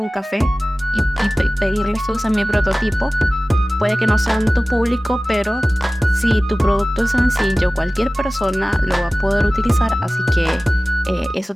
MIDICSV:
0, 0, Header, 1, 4, 480
1, 0, Start_track
1, 0, Tempo, 387097
1, 502, Time_signature, 4, 2, 24, 8
1, 14095, End_track
2, 0, Start_track
2, 0, Title_t, "Flute"
2, 0, Program_c, 0, 73
2, 23, Note_on_c, 0, 78, 90
2, 222, Note_off_c, 0, 78, 0
2, 267, Note_on_c, 0, 75, 85
2, 464, Note_off_c, 0, 75, 0
2, 501, Note_on_c, 0, 85, 100
2, 701, Note_off_c, 0, 85, 0
2, 744, Note_on_c, 0, 88, 83
2, 943, Note_off_c, 0, 88, 0
2, 982, Note_on_c, 0, 90, 92
2, 1433, Note_off_c, 0, 90, 0
2, 1460, Note_on_c, 0, 93, 98
2, 1660, Note_off_c, 0, 93, 0
2, 1703, Note_on_c, 0, 90, 90
2, 1902, Note_off_c, 0, 90, 0
2, 1941, Note_on_c, 0, 90, 81
2, 2141, Note_off_c, 0, 90, 0
2, 2185, Note_on_c, 0, 88, 87
2, 2383, Note_off_c, 0, 88, 0
2, 2424, Note_on_c, 0, 85, 102
2, 2623, Note_off_c, 0, 85, 0
2, 2663, Note_on_c, 0, 88, 81
2, 2862, Note_off_c, 0, 88, 0
2, 2904, Note_on_c, 0, 90, 91
2, 3354, Note_off_c, 0, 90, 0
2, 3385, Note_on_c, 0, 93, 93
2, 3583, Note_off_c, 0, 93, 0
2, 3624, Note_on_c, 0, 90, 86
2, 3823, Note_off_c, 0, 90, 0
2, 3866, Note_on_c, 0, 90, 94
2, 4064, Note_off_c, 0, 90, 0
2, 4101, Note_on_c, 0, 88, 87
2, 4301, Note_off_c, 0, 88, 0
2, 4343, Note_on_c, 0, 87, 112
2, 4542, Note_off_c, 0, 87, 0
2, 4585, Note_on_c, 0, 88, 82
2, 4783, Note_off_c, 0, 88, 0
2, 4825, Note_on_c, 0, 90, 95
2, 5275, Note_off_c, 0, 90, 0
2, 5303, Note_on_c, 0, 92, 87
2, 5502, Note_off_c, 0, 92, 0
2, 5537, Note_on_c, 0, 90, 91
2, 5739, Note_off_c, 0, 90, 0
2, 5783, Note_on_c, 0, 90, 88
2, 5982, Note_off_c, 0, 90, 0
2, 6022, Note_on_c, 0, 87, 79
2, 6221, Note_off_c, 0, 87, 0
2, 6259, Note_on_c, 0, 87, 101
2, 6460, Note_off_c, 0, 87, 0
2, 6507, Note_on_c, 0, 88, 77
2, 6704, Note_off_c, 0, 88, 0
2, 6744, Note_on_c, 0, 90, 91
2, 7194, Note_off_c, 0, 90, 0
2, 7226, Note_on_c, 0, 92, 97
2, 7424, Note_off_c, 0, 92, 0
2, 7465, Note_on_c, 0, 90, 92
2, 7663, Note_off_c, 0, 90, 0
2, 7704, Note_on_c, 0, 90, 93
2, 7903, Note_off_c, 0, 90, 0
2, 7948, Note_on_c, 0, 87, 91
2, 8145, Note_off_c, 0, 87, 0
2, 8183, Note_on_c, 0, 85, 105
2, 8382, Note_off_c, 0, 85, 0
2, 8426, Note_on_c, 0, 88, 85
2, 8624, Note_off_c, 0, 88, 0
2, 8663, Note_on_c, 0, 90, 91
2, 9114, Note_off_c, 0, 90, 0
2, 9141, Note_on_c, 0, 93, 97
2, 9341, Note_off_c, 0, 93, 0
2, 9384, Note_on_c, 0, 90, 87
2, 9583, Note_off_c, 0, 90, 0
2, 9625, Note_on_c, 0, 90, 82
2, 9823, Note_off_c, 0, 90, 0
2, 9865, Note_on_c, 0, 88, 84
2, 10064, Note_off_c, 0, 88, 0
2, 10104, Note_on_c, 0, 85, 107
2, 10303, Note_off_c, 0, 85, 0
2, 10343, Note_on_c, 0, 88, 84
2, 10542, Note_off_c, 0, 88, 0
2, 10583, Note_on_c, 0, 90, 91
2, 11034, Note_off_c, 0, 90, 0
2, 11066, Note_on_c, 0, 93, 92
2, 11264, Note_off_c, 0, 93, 0
2, 11304, Note_on_c, 0, 90, 85
2, 11503, Note_off_c, 0, 90, 0
2, 11542, Note_on_c, 0, 90, 91
2, 11742, Note_off_c, 0, 90, 0
2, 11781, Note_on_c, 0, 88, 91
2, 11981, Note_off_c, 0, 88, 0
2, 12021, Note_on_c, 0, 87, 116
2, 12221, Note_off_c, 0, 87, 0
2, 12261, Note_on_c, 0, 88, 84
2, 12461, Note_off_c, 0, 88, 0
2, 12502, Note_on_c, 0, 90, 92
2, 12953, Note_off_c, 0, 90, 0
2, 12984, Note_on_c, 0, 92, 88
2, 13183, Note_off_c, 0, 92, 0
2, 13215, Note_on_c, 0, 90, 89
2, 13418, Note_off_c, 0, 90, 0
2, 13462, Note_on_c, 0, 90, 86
2, 13662, Note_off_c, 0, 90, 0
2, 13702, Note_on_c, 0, 87, 79
2, 13902, Note_off_c, 0, 87, 0
2, 13938, Note_on_c, 0, 87, 102
2, 14095, Note_off_c, 0, 87, 0
2, 14095, End_track
3, 0, Start_track
3, 0, Title_t, "808-style bass"
3, 0, Program_c, 1, 38
3, 502, Note_on_c, 1, 30, 113
3, 1193, Note_off_c, 1, 30, 0
3, 1223, Note_on_c, 1, 30, 104
3, 1683, Note_off_c, 1, 30, 0
3, 1701, Note_on_c, 1, 30, 109
3, 3092, Note_off_c, 1, 30, 0
3, 3142, Note_on_c, 1, 30, 107
3, 3603, Note_off_c, 1, 30, 0
3, 3622, Note_on_c, 1, 30, 106
3, 3967, Note_off_c, 1, 30, 0
3, 3982, Note_on_c, 1, 30, 105
3, 4328, Note_off_c, 1, 30, 0
3, 4342, Note_on_c, 1, 35, 109
3, 4702, Note_on_c, 1, 47, 98
3, 4720, Note_off_c, 1, 35, 0
3, 5044, Note_off_c, 1, 47, 0
3, 5064, Note_on_c, 1, 35, 112
3, 5422, Note_on_c, 1, 33, 96
3, 5441, Note_off_c, 1, 35, 0
3, 5536, Note_off_c, 1, 33, 0
3, 5542, Note_on_c, 1, 35, 107
3, 6932, Note_off_c, 1, 35, 0
3, 6983, Note_on_c, 1, 35, 105
3, 7443, Note_off_c, 1, 35, 0
3, 7462, Note_on_c, 1, 35, 109
3, 7703, Note_on_c, 1, 33, 103
3, 7721, Note_off_c, 1, 35, 0
3, 7816, Note_off_c, 1, 33, 0
3, 7823, Note_on_c, 1, 35, 103
3, 8168, Note_off_c, 1, 35, 0
3, 8182, Note_on_c, 1, 30, 114
3, 8873, Note_off_c, 1, 30, 0
3, 8904, Note_on_c, 1, 30, 105
3, 9364, Note_off_c, 1, 30, 0
3, 9382, Note_on_c, 1, 30, 109
3, 10772, Note_off_c, 1, 30, 0
3, 10823, Note_on_c, 1, 30, 107
3, 11283, Note_off_c, 1, 30, 0
3, 11302, Note_on_c, 1, 30, 106
3, 11647, Note_off_c, 1, 30, 0
3, 11661, Note_on_c, 1, 30, 106
3, 12007, Note_off_c, 1, 30, 0
3, 12022, Note_on_c, 1, 35, 110
3, 12382, Note_on_c, 1, 47, 100
3, 12400, Note_off_c, 1, 35, 0
3, 12724, Note_off_c, 1, 47, 0
3, 12743, Note_on_c, 1, 35, 108
3, 13101, Note_on_c, 1, 33, 97
3, 13120, Note_off_c, 1, 35, 0
3, 13215, Note_off_c, 1, 33, 0
3, 13221, Note_on_c, 1, 35, 108
3, 14095, Note_off_c, 1, 35, 0
3, 14095, End_track
4, 0, Start_track
4, 0, Title_t, "Drums"
4, 501, Note_on_c, 9, 36, 124
4, 501, Note_on_c, 9, 42, 86
4, 625, Note_off_c, 9, 36, 0
4, 625, Note_off_c, 9, 42, 0
4, 741, Note_on_c, 9, 42, 74
4, 865, Note_off_c, 9, 42, 0
4, 981, Note_on_c, 9, 42, 97
4, 1105, Note_off_c, 9, 42, 0
4, 1221, Note_on_c, 9, 42, 71
4, 1223, Note_on_c, 9, 36, 88
4, 1345, Note_off_c, 9, 42, 0
4, 1347, Note_off_c, 9, 36, 0
4, 1461, Note_on_c, 9, 39, 115
4, 1461, Note_on_c, 9, 42, 48
4, 1541, Note_off_c, 9, 42, 0
4, 1541, Note_on_c, 9, 42, 66
4, 1585, Note_off_c, 9, 39, 0
4, 1622, Note_off_c, 9, 42, 0
4, 1622, Note_on_c, 9, 42, 83
4, 1701, Note_off_c, 9, 42, 0
4, 1701, Note_on_c, 9, 36, 92
4, 1701, Note_on_c, 9, 42, 85
4, 1825, Note_off_c, 9, 36, 0
4, 1825, Note_off_c, 9, 42, 0
4, 1942, Note_on_c, 9, 42, 83
4, 2066, Note_off_c, 9, 42, 0
4, 2181, Note_on_c, 9, 42, 96
4, 2305, Note_off_c, 9, 42, 0
4, 2422, Note_on_c, 9, 42, 88
4, 2546, Note_off_c, 9, 42, 0
4, 2661, Note_on_c, 9, 42, 75
4, 2722, Note_off_c, 9, 42, 0
4, 2722, Note_on_c, 9, 42, 65
4, 2782, Note_off_c, 9, 42, 0
4, 2782, Note_on_c, 9, 42, 57
4, 2842, Note_off_c, 9, 42, 0
4, 2842, Note_on_c, 9, 42, 46
4, 2902, Note_off_c, 9, 42, 0
4, 2902, Note_on_c, 9, 42, 96
4, 3026, Note_off_c, 9, 42, 0
4, 3142, Note_on_c, 9, 42, 67
4, 3143, Note_on_c, 9, 36, 91
4, 3266, Note_off_c, 9, 42, 0
4, 3267, Note_off_c, 9, 36, 0
4, 3382, Note_on_c, 9, 39, 115
4, 3382, Note_on_c, 9, 42, 81
4, 3506, Note_off_c, 9, 39, 0
4, 3506, Note_off_c, 9, 42, 0
4, 3622, Note_on_c, 9, 42, 87
4, 3746, Note_off_c, 9, 42, 0
4, 3863, Note_on_c, 9, 42, 84
4, 3982, Note_on_c, 9, 36, 101
4, 3987, Note_off_c, 9, 42, 0
4, 4106, Note_off_c, 9, 36, 0
4, 4342, Note_on_c, 9, 36, 123
4, 4343, Note_on_c, 9, 42, 83
4, 4466, Note_off_c, 9, 36, 0
4, 4467, Note_off_c, 9, 42, 0
4, 4583, Note_on_c, 9, 42, 74
4, 4707, Note_off_c, 9, 42, 0
4, 4823, Note_on_c, 9, 42, 96
4, 4947, Note_off_c, 9, 42, 0
4, 5063, Note_on_c, 9, 42, 71
4, 5064, Note_on_c, 9, 36, 87
4, 5187, Note_off_c, 9, 42, 0
4, 5188, Note_off_c, 9, 36, 0
4, 5303, Note_on_c, 9, 42, 49
4, 5304, Note_on_c, 9, 39, 115
4, 5383, Note_off_c, 9, 42, 0
4, 5383, Note_on_c, 9, 42, 64
4, 5428, Note_off_c, 9, 39, 0
4, 5462, Note_off_c, 9, 42, 0
4, 5462, Note_on_c, 9, 42, 81
4, 5542, Note_on_c, 9, 36, 95
4, 5543, Note_off_c, 9, 42, 0
4, 5543, Note_on_c, 9, 42, 85
4, 5666, Note_off_c, 9, 36, 0
4, 5667, Note_off_c, 9, 42, 0
4, 5782, Note_on_c, 9, 42, 82
4, 5906, Note_off_c, 9, 42, 0
4, 6022, Note_on_c, 9, 42, 94
4, 6146, Note_off_c, 9, 42, 0
4, 6262, Note_on_c, 9, 42, 87
4, 6386, Note_off_c, 9, 42, 0
4, 6501, Note_on_c, 9, 42, 46
4, 6622, Note_off_c, 9, 42, 0
4, 6622, Note_on_c, 9, 42, 82
4, 6742, Note_off_c, 9, 42, 0
4, 6742, Note_on_c, 9, 42, 99
4, 6866, Note_off_c, 9, 42, 0
4, 6982, Note_on_c, 9, 42, 66
4, 6983, Note_on_c, 9, 36, 91
4, 7062, Note_off_c, 9, 42, 0
4, 7062, Note_on_c, 9, 42, 61
4, 7107, Note_off_c, 9, 36, 0
4, 7142, Note_off_c, 9, 42, 0
4, 7142, Note_on_c, 9, 42, 62
4, 7222, Note_off_c, 9, 42, 0
4, 7222, Note_on_c, 9, 39, 110
4, 7222, Note_on_c, 9, 42, 52
4, 7302, Note_off_c, 9, 42, 0
4, 7302, Note_on_c, 9, 42, 48
4, 7342, Note_off_c, 9, 42, 0
4, 7342, Note_on_c, 9, 42, 84
4, 7346, Note_off_c, 9, 39, 0
4, 7382, Note_off_c, 9, 42, 0
4, 7382, Note_on_c, 9, 42, 42
4, 7461, Note_on_c, 9, 36, 92
4, 7462, Note_off_c, 9, 42, 0
4, 7462, Note_on_c, 9, 42, 89
4, 7585, Note_off_c, 9, 36, 0
4, 7586, Note_off_c, 9, 42, 0
4, 7702, Note_on_c, 9, 42, 80
4, 7822, Note_on_c, 9, 36, 101
4, 7826, Note_off_c, 9, 42, 0
4, 7946, Note_off_c, 9, 36, 0
4, 8182, Note_on_c, 9, 36, 121
4, 8182, Note_on_c, 9, 42, 82
4, 8306, Note_off_c, 9, 36, 0
4, 8306, Note_off_c, 9, 42, 0
4, 8422, Note_on_c, 9, 42, 75
4, 8546, Note_off_c, 9, 42, 0
4, 8662, Note_on_c, 9, 42, 95
4, 8786, Note_off_c, 9, 42, 0
4, 8903, Note_on_c, 9, 36, 91
4, 8903, Note_on_c, 9, 42, 73
4, 9027, Note_off_c, 9, 36, 0
4, 9027, Note_off_c, 9, 42, 0
4, 9142, Note_on_c, 9, 39, 114
4, 9142, Note_on_c, 9, 42, 49
4, 9222, Note_off_c, 9, 42, 0
4, 9222, Note_on_c, 9, 42, 65
4, 9266, Note_off_c, 9, 39, 0
4, 9301, Note_off_c, 9, 42, 0
4, 9301, Note_on_c, 9, 42, 85
4, 9382, Note_off_c, 9, 42, 0
4, 9382, Note_on_c, 9, 36, 92
4, 9382, Note_on_c, 9, 42, 83
4, 9506, Note_off_c, 9, 36, 0
4, 9506, Note_off_c, 9, 42, 0
4, 9623, Note_on_c, 9, 42, 81
4, 9747, Note_off_c, 9, 42, 0
4, 9863, Note_on_c, 9, 42, 99
4, 9987, Note_off_c, 9, 42, 0
4, 10102, Note_on_c, 9, 42, 84
4, 10226, Note_off_c, 9, 42, 0
4, 10342, Note_on_c, 9, 42, 76
4, 10402, Note_off_c, 9, 42, 0
4, 10402, Note_on_c, 9, 42, 63
4, 10462, Note_off_c, 9, 42, 0
4, 10462, Note_on_c, 9, 42, 60
4, 10522, Note_off_c, 9, 42, 0
4, 10522, Note_on_c, 9, 42, 46
4, 10582, Note_off_c, 9, 42, 0
4, 10582, Note_on_c, 9, 42, 97
4, 10706, Note_off_c, 9, 42, 0
4, 10822, Note_on_c, 9, 42, 69
4, 10823, Note_on_c, 9, 36, 92
4, 10946, Note_off_c, 9, 42, 0
4, 10947, Note_off_c, 9, 36, 0
4, 11061, Note_on_c, 9, 42, 78
4, 11062, Note_on_c, 9, 39, 115
4, 11185, Note_off_c, 9, 42, 0
4, 11186, Note_off_c, 9, 39, 0
4, 11302, Note_on_c, 9, 42, 88
4, 11426, Note_off_c, 9, 42, 0
4, 11541, Note_on_c, 9, 42, 84
4, 11662, Note_on_c, 9, 36, 101
4, 11665, Note_off_c, 9, 42, 0
4, 11786, Note_off_c, 9, 36, 0
4, 12021, Note_on_c, 9, 42, 89
4, 12022, Note_on_c, 9, 36, 124
4, 12145, Note_off_c, 9, 42, 0
4, 12146, Note_off_c, 9, 36, 0
4, 12262, Note_on_c, 9, 42, 76
4, 12386, Note_off_c, 9, 42, 0
4, 12502, Note_on_c, 9, 42, 97
4, 12626, Note_off_c, 9, 42, 0
4, 12741, Note_on_c, 9, 42, 69
4, 12743, Note_on_c, 9, 36, 91
4, 12865, Note_off_c, 9, 42, 0
4, 12867, Note_off_c, 9, 36, 0
4, 12981, Note_on_c, 9, 42, 49
4, 12982, Note_on_c, 9, 39, 118
4, 13061, Note_off_c, 9, 42, 0
4, 13061, Note_on_c, 9, 42, 65
4, 13106, Note_off_c, 9, 39, 0
4, 13141, Note_off_c, 9, 42, 0
4, 13141, Note_on_c, 9, 42, 85
4, 13221, Note_on_c, 9, 36, 93
4, 13222, Note_off_c, 9, 42, 0
4, 13222, Note_on_c, 9, 42, 83
4, 13345, Note_off_c, 9, 36, 0
4, 13346, Note_off_c, 9, 42, 0
4, 13462, Note_on_c, 9, 42, 85
4, 13586, Note_off_c, 9, 42, 0
4, 13701, Note_on_c, 9, 42, 92
4, 13825, Note_off_c, 9, 42, 0
4, 13941, Note_on_c, 9, 42, 83
4, 14065, Note_off_c, 9, 42, 0
4, 14095, End_track
0, 0, End_of_file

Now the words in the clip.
un café y, pedirles que usen mi prototipo. Puede que no sean tu público, pero si tu producto es sencillo, cualquier persona lo va a poder utilizar, así que eh, eso